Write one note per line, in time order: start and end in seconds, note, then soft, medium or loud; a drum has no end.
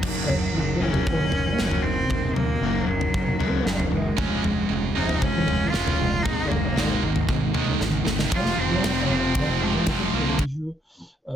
0.00 0.22 F#1 medium
0.00 0.27 F#2 medium
0.00 0.27 C#3 medium
0.00 0.83 F#3 medium
0.00 0.53 F#3 medium
0.00 0.27 F#3 medium
0.00 0.30 C#4 medium
0.00 kick loud
0.00 floor tom medium
0.00 crash loud
0.04 0.29 D#4 loud
0.04 0.27 A#4 loud
0.28 0.48 F#1 medium
0.28 0.52 F#2 medium
0.28 0.53 C#3 medium
0.28 0.54 C#4 medium
0.28 0.55 D#4 medium
0.28 0.56 A#4 medium
0.28 floor tom medium
0.53 0.74 F#1 medium
0.53 0.78 F#2 medium
0.53 0.79 C#3 medium
0.53 0.82 F#3 medium
0.53 0.82 C#4 medium
0.53 0.80 D#4 medium
0.53 0.79 A#4 medium
0.79 1.00 F#1 medium
0.79 1.05 F#2 medium
0.79 1.06 C#3 medium
0.79 1.04 F#3 medium
0.79 1.06 F#3 medium
0.79 1.84 C#4 loud
0.79 1.06 C#4 medium
0.79 1.06 D#4 medium
0.79 1.08 A#4 medium
0.94 floor tom medium
1.05 1.26 F#1 medium
1.05 1.31 F#2 medium
1.05 1.31 C#3 medium
1.05 1.33 F#3 medium
1.05 1.33 C#4 medium
1.05 1.31 D#4 medium
1.05 1.30 A#4 medium
1.05 kick loud
1.31 1.52 F#1 medium
1.31 1.57 F#2 medium
1.31 1.57 C#3 medium
1.31 1.56 F#3 medium
1.31 1.58 C#4 medium
1.31 1.59 D#4 medium
1.31 1.60 A#4 loud
1.31 floor tom medium
1.57 1.78 F#1 medium
1.57 1.83 F#2 medium
1.57 1.84 C#3 medium
1.57 2.07 F#3 medium
1.57 1.84 F#3 medium
1.57 2.10 C#4 medium
1.57 1.84 D#4 medium
1.57 1.82 A#4 medium
1.57 snare medium
1.71 floor tom medium
1.83 2.03 F#1 medium
1.83 2.08 F#2 medium
1.83 2.09 C#3 medium
1.83 2.35 C4 loud
1.83 2.10 D#4 medium
1.83 2.11 A#4 medium
2.08 2.30 F#1 medium
2.08 2.35 F#2 medium
2.08 2.35 C#3 medium
2.08 2.60 F#3 medium
2.08 2.38 C#4 medium
2.08 2.36 D#4 loud
2.08 2.34 A#4 loud
2.08 kick loud
2.08 floor tom medium
2.33 2.56 D#2 medium
2.33 2.60 F#2 medium
2.33 2.60 C#3 medium
2.33 2.85 A#3 loud
2.33 2.62 D#4 medium
2.33 2.63 A#4 medium
2.33 floor tom medium
2.39 2.62 C#4 medium
2.61 2.81 F#1 medium
2.61 2.87 F#2 medium
2.61 2.87 C#3 medium
2.61 2.90 F#3 medium
2.61 2.88 F#3 loud
2.61 2.89 C#4 medium
2.61 2.88 D#4 medium
2.61 2.86 A#4 medium
2.83 3.64 F#3 medium
2.83 3.16 A#4 medium
2.88 3.07 F#1 medium
2.88 3.12 F#2 medium
2.88 3.13 C#3 medium
2.88 3.12 F#3 medium
2.88 3.13 C#4 medium
2.88 3.15 D#4 medium
3.01 floor tom medium
3.13 3.33 F#1 medium
3.13 3.38 F#2 medium
3.13 3.38 C#3 medium
3.13 3.41 F#3 medium
3.13 3.40 C#4 medium
3.13 3.39 D#4 medium
3.13 3.37 A#4 medium
3.13 kick loud
3.39 3.59 C#2 medium
3.39 3.63 F#2 medium
3.39 3.64 C#3 medium
3.39 3.64 F#3 loud
3.39 3.63 F#3 medium
3.39 3.65 C#4 medium
3.39 3.66 D#4 medium
3.39 3.67 A#4 medium
3.39 floor tom medium
3.64 3.85 F#1 medium
3.64 3.89 F#2 medium
3.64 3.89 C#3 medium
3.64 3.89 F#3 medium
3.64 4.16 F#3 medium
3.64 3.93 C#4 medium
3.64 3.91 D#4 medium
3.64 snare medium
3.68 3.90 A#4 medium
3.80 floor tom medium
3.90 4.11 F#1 medium
3.90 4.15 F#2 medium
3.90 4.15 C#3 medium
3.90 4.91 G#3 loud
3.90 4.17 D#4 medium
3.90 4.16 A#4 medium
3.94 4.17 C#4 medium
4.17 4.37 F1 medium
4.17 4.42 C#3 medium
4.17 4.67 F3 loud
4.17 4.42 G#3 medium
4.17 4.42 C#4 medium
4.17 4.45 C#4 medium
4.17 4.44 F4 loud
4.17 4.42 G#4 loud
4.17 kick loud
4.17 floor tom medium
4.43 4.63 F1 medium
4.43 4.67 C#3 medium
4.43 4.67 G#3 medium
4.43 4.69 C#4 medium
4.43 4.70 F4 medium
4.43 4.72 G#4 medium
4.43 floor tom medium
4.69 4.89 F1 medium
4.69 4.94 C#3 medium
4.69 4.97 F3 medium
4.69 4.94 G#3 medium
4.69 4.96 C#4 medium
4.69 4.95 F4 medium
4.69 4.94 G#4 medium
4.95 5.15 F1 loud
4.95 5.20 C#3 medium
4.95 5.19 F3 medium
4.95 5.21 G#3 loud
4.95 5.21 C#4 medium
4.95 5.21 C#4 loud
4.95 5.23 D#4 loud
4.95 5.22 F4 medium
4.95 5.22 G#4 medium
5.09 floor tom medium
5.20 5.41 F1 loud
5.20 5.45 C#3 medium
5.20 5.49 F3 medium
5.20 5.45 G#3 medium
5.20 5.71 C#4 loud
5.20 5.48 C#4 medium
5.20 5.47 F4 medium
5.20 5.46 G#4 medium
5.20 kick loud
5.47 5.67 F1 medium
5.47 5.71 C#3 medium
5.47 5.71 F3 medium
5.47 5.71 G#3 medium
5.47 5.73 C#4 medium
5.47 5.73 F4 medium
5.47 5.75 G#4 loud
5.47 floor tom medium
5.70 5.93 F1 medium
5.70 5.97 C#3 loud
5.70 6.23 F3 medium
5.70 5.97 G#3 medium
5.70 5.98 C#4 loud
5.70 6.24 F4 loud
5.74 6.01 C#4 medium
5.74 5.99 F4 medium
5.74 5.97 G#4 medium
5.74 snare medium
5.88 floor tom medium
5.98 6.19 F1 medium
5.98 6.23 C#3 medium
5.98 6.23 G#3 medium
5.98 6.25 C#4 medium
5.98 6.24 F4 medium
5.98 6.23 G#4 medium
6.22 6.45 G#1 medium
6.22 6.49 G#2 medium
6.22 6.50 D#3 medium
6.22 6.75 G#3 loud
6.22 6.50 G#3 loud
6.22 6.52 A#3 loud
6.22 6.51 D#4 loud
6.22 6.51 D#4 medium
6.22 kick loud
6.22 floor tom medium
6.27 6.49 G#4 loud
6.49 6.70 F#1 medium
6.49 6.74 G#2 medium
6.49 6.75 D#3 medium
6.49 7.28 A#3 loud
6.49 6.77 D#4 medium
6.49 6.78 G#4 medium
6.49 floor tom medium
6.54 6.76 A#3 medium
6.76 6.96 G#1 medium
6.76 7.01 G#2 loud
6.76 7.01 D#3 loud
6.76 7.04 G#3 medium
6.76 7.01 G#3 loud
6.76 7.03 A#3 medium
6.76 7.02 D#4 medium
6.76 7.00 G#4 medium
6.76 snare medium
7.02 7.22 G#1 loud
7.02 7.26 G#2 medium
7.02 7.26 D#3 medium
7.02 7.26 G#3 medium
7.02 7.28 A#3 medium
7.02 7.29 D#4 medium
7.02 7.30 G#4 medium
7.16 floor tom medium
7.27 7.48 G#1 loud
7.27 7.52 G#2 medium
7.27 7.53 D#3 medium
7.27 7.55 G#3 medium
7.27 7.55 A#3 medium
7.27 7.54 D#4 medium
7.27 7.52 G#4 medium
7.27 kick loud
7.27 mid tom medium
7.53 7.73 D#2 medium
7.53 7.78 G#2 medium
7.53 7.79 D#3 medium
7.53 7.79 G#3 loud
7.53 7.77 G#3 medium
7.53 7.79 A#3 medium
7.53 7.80 D#4 medium
7.53 7.81 G#4 medium
7.53 floor tom medium
7.53 mid tom medium
7.78 8.00 G#1 medium
7.78 8.04 G#2 medium
7.78 8.03 D#3 medium
7.78 8.29 G#3 medium
7.78 8.06 A#3 medium
7.78 8.05 D#4 medium
7.78 8.03 G#4 medium
7.78 snare medium
8.04 8.26 G#1 medium
8.04 8.29 G#2 medium
8.04 8.29 D#3 medium
8.04 8.31 A#3 medium
8.04 8.30 D#4 medium
8.04 8.29 G#4 medium
8.04 snare medium
8.19 snare medium
8.31 8.53 F1 medium
8.31 8.55 F2 medium
8.31 8.55 C3 medium
8.31 8.57 F3 medium
8.31 8.62 F4 loud
8.31 kick loud
8.31 ride bell medium
8.46 snare soft
8.56 8.79 F1 medium
8.56 8.82 F2 medium
8.56 8.82 C3 medium
8.56 8.84 F3 medium
8.56 9.10 C4 loud
8.83 9.05 F1 medium
8.83 9.07 F2 medium
8.83 9.07 C3 medium
8.83 9.08 F3 medium
8.83 snare loud
8.83 ride bell medium
9.08 9.31 F1 loud
9.08 9.33 F2 medium
9.08 9.33 C3 medium
9.08 9.35 F3 medium
9.08 9.63 C4 loud
9.35 9.78 F1 loud
9.35 9.60 F2 loud
9.35 9.61 C3 loud
9.35 9.62 F3 loud
9.35 kick loud
9.35 ride bell medium
9.61 9.85 F2 medium
9.61 9.87 C3 medium
9.61 9.88 F3 loud
9.61 10.16 G#3 medium
9.87 10.08 F1 medium
9.87 10.12 F2 medium
9.87 10.13 C3 medium
9.87 10.14 F3 medium
9.87 kick medium
9.87 snare loud
9.87 ride bell medium
10.13 10.39 C2 medium
10.13 10.37 F2 medium
10.13 10.38 C3 medium
10.13 10.38 F3 loud
10.13 10.42 A#3 medium
10.38 10.46 C#2 medium
10.38 10.46 C#3 medium
10.38 10.46 G#3 medium
10.38 10.46 C#4 medium
10.38 kick loud
10.38 ride bell medium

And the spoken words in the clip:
euh, spirituelle très ancienne, hein, qui, elle, peut la, la, connecter, en fait, faire le parallèle avec, avec l'exoconscience. Dans, euh, dans, dans les textes religieux